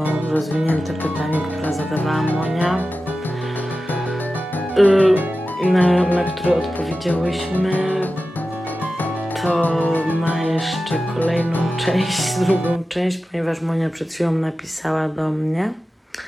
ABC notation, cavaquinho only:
X:1
M:4/4
L:1/16
Q:1/4=94
K:Emix
V:1 name="Cavaquinho"
[^DAB^d] [ABd] z [ABd]2 [ABd] [DABd] [ABd] [DABd] [ABd] z [ABd]2 [ABd] [DABd] [ABd] | [EGBd] [GBd] z [GBd]2 [GBd] [EGBd] [GBd] [EGBd] [GBd] z [GBd]2 [GBd] [EGBd] [GBd] | [Gcea] [cea] z [ce]2 [cea] [Gcea] [cea] [Gcea] [cea] z [ce]2 [cea] [Gcea] [cea] | [FAcd] [Acd] z [Acd]2 [Acd] [FAcd] [Acd] [FAcd] [Acd] z [Acd]2 [Acd] [FAcd] [Acd] |
[EGBd] [GBd] z [GBd]2 [GBd] [EGBd] [GBd] [EGBd] [GBd] z [GBd]2 [GBd] [EGBd] [GBd] |]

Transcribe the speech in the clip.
rozwinięte pytanie, które zadawała Monia, y, na, na które odpowiedziałyśmy. To ma jeszcze kolejną część, drugą część, ponieważ Monia przed chwilą napisała do mnie